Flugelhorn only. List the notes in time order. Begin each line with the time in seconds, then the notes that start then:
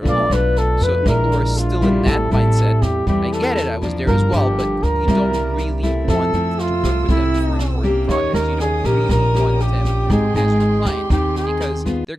0.08 D5
0.33 B4
0.58 A4
0.83 B4
1.08 A#4
1.58 F4
2.08 A4
2.33 A4
2.82 G4
3.08 G4
3.33 A4
4.08 A#4
4.34 G4
4.83 A#4
6.09 A4
6.59 F4
7.10 E4
8.10 C#5
8.34 A#4
8.60 G#4
8.86 A#4
9.12 A#4
9.61 G4
10.12 G#4
10.36 G#4
10.86 G4
11.12 G4
11.37 G#4